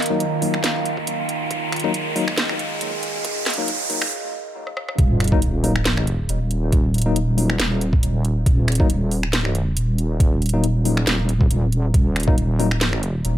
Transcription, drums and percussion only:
0.02 closed hi-hat medium
0.06 closed hi-hat medium
0.20 closed hi-hat medium
0.42 open hi-hat medium
0.54 finger snap medium
0.64 snare loud
0.64 closed hi-hat medium
0.86 closed hi-hat medium
0.97 kick loud
1.07 closed hi-hat medium
1.29 closed hi-hat medium
1.51 kick loud
1.51 closed hi-hat medium
1.72 finger snap medium
1.72 closed hi-hat soft
1.76 closed hi-hat medium
1.80 closed hi-hat medium
1.84 kick loud
1.94 closed hi-hat medium
2.16 open hi-hat medium
2.28 finger snap medium
2.38 snare loud
2.38 closed hi-hat medium
2.49 finger snap medium
2.59 closed hi-hat medium
2.81 closed hi-hat medium
3.03 closed hi-hat medium
3.25 kick loud
3.25 closed hi-hat medium
3.46 finger snap medium
3.46 snare medium
3.46 closed hi-hat soft
3.50 closed hi-hat medium
3.54 closed hi-hat medium
3.68 closed hi-hat medium
3.90 open hi-hat medium
4.02 finger snap medium
4.67 cross-stick medium
4.77 cross-stick medium
4.89 cross-stick medium
4.98 kick loud
4.98 closed hi-hat medium
5.20 finger snap medium
5.20 closed hi-hat medium
5.24 closed hi-hat medium
5.28 closed hi-hat medium
5.32 kick loud
5.42 closed hi-hat medium
5.64 open hi-hat loud
5.76 finger snap medium
5.86 snare loud
5.86 closed hi-hat medium
5.97 finger snap medium
6.07 closed hi-hat medium
6.29 closed hi-hat medium
6.51 closed hi-hat medium
6.72 kick loud
6.72 closed hi-hat medium
6.94 closed hi-hat medium
6.98 closed hi-hat medium
7.02 closed hi-hat medium
7.16 closed hi-hat medium
7.38 open hi-hat medium
7.50 finger snap medium
7.60 snare loud
7.60 closed hi-hat medium
7.81 closed hi-hat medium
7.93 kick loud
8.03 closed hi-hat medium
8.25 closed hi-hat medium
8.46 kick loud
8.46 closed hi-hat medium
8.68 finger snap medium
8.68 closed hi-hat soft
8.72 closed hi-hat medium
8.75 closed hi-hat medium
8.80 kick loud
8.90 closed hi-hat medium
9.11 open hi-hat medium
9.23 finger snap medium
9.33 snare loud
9.33 closed hi-hat medium
9.45 finger snap medium
9.55 closed hi-hat medium
9.77 closed hi-hat medium
9.98 closed hi-hat medium
10.20 kick loud
10.20 closed hi-hat medium
10.42 closed hi-hat soft
10.46 closed hi-hat medium
10.49 closed hi-hat medium
10.64 closed hi-hat medium
10.85 open hi-hat medium
10.97 finger snap medium
11.07 snare loud
11.07 closed hi-hat medium
11.29 closed hi-hat medium
11.41 kick loud
11.51 closed hi-hat medium
11.72 closed hi-hat medium
11.94 kick loud
11.94 closed hi-hat medium
12.16 finger snap medium
12.16 closed hi-hat soft
12.20 closed hi-hat medium
12.23 closed hi-hat medium
12.28 kick loud
12.38 closed hi-hat medium
12.60 open hi-hat medium
12.71 finger snap medium
12.81 snare loud
12.81 closed hi-hat medium
12.93 finger snap medium
13.03 closed hi-hat medium
13.25 closed hi-hat medium

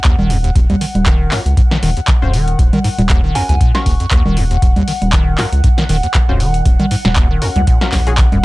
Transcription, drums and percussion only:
0.04 kick loud
0.04 clap loud
0.04 closed hi-hat medium
0.19 low conga medium
0.30 open hi-hat loud
0.44 closed hi-hat medium
0.56 kick loud
0.56 closed hi-hat medium
0.70 closed hi-hat soft
0.70 low conga loud
0.81 open hi-hat loud
0.95 closed hi-hat medium
0.95 low conga loud
1.06 kick loud
1.06 clap loud
1.06 closed hi-hat medium
1.31 snare soft
1.31 clap medium
1.31 open hi-hat loud
1.46 closed hi-hat soft
1.57 kick loud
1.57 closed hi-hat medium
1.71 snare medium
1.71 closed hi-hat soft
1.83 open hi-hat loud
1.97 closed hi-hat soft
2.08 kick loud
2.08 clap loud
2.08 closed hi-hat medium
2.34 open hi-hat loud
2.48 closed hi-hat medium
2.59 kick loud
2.59 closed hi-hat medium
2.73 closed hi-hat soft
2.73 low conga loud
2.84 open hi-hat loud
2.99 closed hi-hat medium
2.99 low conga medium
3.09 kick loud
3.09 clap loud
3.09 closed hi-hat medium
3.35 open hi-hat loud
3.49 closed hi-hat medium
3.61 kick loud
3.61 closed hi-hat medium
3.75 snare medium
3.75 closed hi-hat soft
3.86 kick medium
3.86 open hi-hat loud
4.00 closed hi-hat medium
4.11 kick loud
4.11 clap loud
4.11 closed hi-hat medium
4.26 low conga medium
4.37 open hi-hat loud
4.51 closed hi-hat medium
4.62 kick loud
4.62 closed hi-hat medium
4.76 closed hi-hat soft
4.76 low conga medium
4.88 open hi-hat loud
5.02 closed hi-hat medium
5.02 low conga medium
5.13 kick loud
5.13 clap loud
5.13 closed hi-hat medium
5.38 snare soft
5.38 clap medium
5.38 open hi-hat loud
5.53 closed hi-hat medium
5.64 kick loud
5.64 closed hi-hat medium
5.78 snare medium
5.78 closed hi-hat soft
5.89 open hi-hat loud
6.03 closed hi-hat medium
6.14 kick loud
6.14 clap loud
6.14 closed hi-hat medium
6.40 open hi-hat loud
6.54 closed hi-hat medium
6.66 kick loud
6.66 closed hi-hat medium
6.80 closed hi-hat soft
6.80 low conga medium
6.91 open hi-hat loud
7.05 snare medium
7.05 closed hi-hat medium
7.05 low conga loud
7.16 kick loud
7.16 clap loud
7.16 closed hi-hat medium
7.42 open hi-hat loud
7.56 closed hi-hat medium
7.56 low conga medium
7.67 kick loud
7.67 closed hi-hat medium
7.81 snare medium
7.81 closed hi-hat soft
7.92 kick medium
7.92 snare medium
7.92 clap medium
7.92 open hi-hat loud
8.07 closed hi-hat medium
8.18 kick loud
8.18 clap loud
8.18 closed hi-hat medium
8.32 closed hi-hat soft
8.32 low conga medium

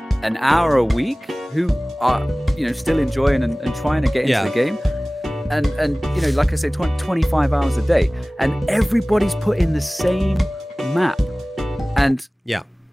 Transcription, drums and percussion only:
0.11 kick loud
0.11 closed hi-hat medium
0.50 closed hi-hat medium
0.71 closed hi-hat medium
0.90 kick loud
0.90 cross-stick loud
0.90 closed hi-hat medium
1.11 closed hi-hat medium
1.29 open hi-hat medium
1.69 kick medium
1.69 closed hi-hat medium
1.89 closed hi-hat soft
2.08 closed hi-hat medium
2.48 kick loud
2.48 cross-stick loud
2.48 closed hi-hat medium
2.68 closed hi-hat medium
2.87 closed hi-hat medium
3.08 closed hi-hat soft
3.27 kick medium
3.27 closed hi-hat medium
3.66 closed hi-hat medium
3.87 closed hi-hat soft
4.06 kick loud
4.06 cross-stick loud
4.06 closed hi-hat medium
4.27 closed hi-hat medium
4.45 open hi-hat medium
4.85 kick medium
4.85 closed hi-hat medium
5.05 closed hi-hat soft
5.24 closed hi-hat medium
5.64 kick medium
5.64 cross-stick loud
5.64 closed hi-hat medium
5.84 closed hi-hat medium
6.03 closed hi-hat medium
6.24 closed hi-hat medium
6.43 kick loud
6.43 closed hi-hat medium
6.82 closed hi-hat medium
7.03 closed hi-hat medium
7.22 kick loud
7.22 cross-stick loud
7.22 closed hi-hat medium
7.43 closed hi-hat medium
7.62 open hi-hat medium
8.02 kick medium
8.02 closed hi-hat medium
8.23 closed hi-hat soft
8.42 closed hi-hat medium
8.81 kick medium
8.81 cross-stick loud
8.81 closed hi-hat medium
9.01 closed hi-hat medium
9.20 closed hi-hat medium
9.41 closed hi-hat medium
9.60 kick loud
9.60 closed hi-hat medium
9.99 closed hi-hat medium
10.20 closed hi-hat medium
10.39 kick loud
10.39 cross-stick loud
10.39 closed hi-hat medium
10.60 closed hi-hat medium
10.79 open hi-hat medium
11.19 kick medium
11.19 closed hi-hat medium
11.39 closed hi-hat soft
11.58 closed hi-hat medium
11.98 kick loud
11.98 cross-stick loud
11.98 closed hi-hat medium

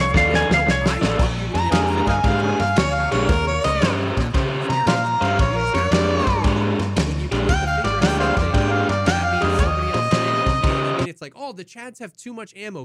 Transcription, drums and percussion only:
0.14 kick loud
0.14 snare loud
0.34 snare medium
0.51 snare loud
0.68 snare medium
0.86 snare medium
1.04 snare medium
1.19 kick loud
1.19 snare soft
1.19 crash loud
1.55 snare soft
1.55 ride medium
1.72 snare loud
1.72 ride medium
2.07 kick medium
2.07 snare soft
2.07 ride medium
2.24 kick loud
2.24 snare soft
2.24 ride medium
2.60 snare soft
2.60 ride medium
2.76 snare loud
2.76 ride loud
3.12 snare soft
3.12 ride medium
3.29 kick loud
3.29 snare soft
3.29 ride medium
3.64 snare soft
3.64 ride medium
3.82 snare loud
3.82 ride medium
4.17 kick medium
4.17 snare soft
4.17 ride medium
4.34 kick loud
4.34 snare soft
4.34 ride medium
4.70 snare soft
4.70 ride medium
4.87 snare loud
4.87 ride medium
5.22 snare soft
5.22 ride medium
5.39 kick loud
5.39 snare soft
5.39 ride medium
5.75 snare soft
5.75 ride medium
5.92 snare loud
5.92 ride medium
6.27 kick medium
6.27 snare soft
6.27 ride medium
6.44 kick loud
6.44 snare soft
6.44 ride medium
6.79 snare soft
6.79 ride medium
6.97 snare loud
6.97 ride loud
7.32 snare soft
7.32 ride medium
7.49 kick loud
7.49 snare soft
7.49 ride loud
7.84 snare soft
7.84 ride medium
8.02 snare loud
8.02 ride medium
8.37 kick medium
8.37 snare soft
8.37 ride medium
8.54 kick loud
8.54 snare soft
8.54 ride medium
8.89 snare soft
8.89 ride medium
9.06 snare loud
9.06 ride medium
9.42 snare soft
9.42 ride medium
9.59 kick loud
9.59 snare soft
9.59 ride medium
9.94 snare soft
9.94 ride medium
10.11 snare loud
10.11 ride medium
10.46 kick medium
10.46 snare soft
10.46 ride medium
10.64 kick loud
10.64 snare soft
10.64 ride medium
10.99 snare soft
10.99 ride medium

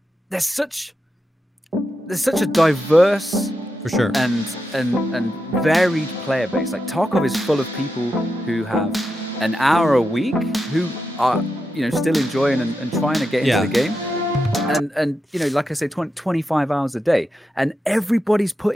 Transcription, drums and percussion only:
2.55 snare loud
4.15 snare loud
5.75 snare loud
7.35 snare loud
8.95 snare loud
10.55 snare loud
12.15 snare loud
13.15 snare medium
13.75 snare loud
14.35 high tom medium
14.45 mid tom medium
14.55 snare soft
14.55 closed hi-hat medium
14.75 closed hi-hat medium

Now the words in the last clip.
there's such there's such a diverse for sure. and and and varied player base. Like Tarkov is full of people who have an hour a week who are you know still enjoying and, and trying to get into Yeah. the game. And and you know, like I say, 20, 25 hours a day, and everybody's put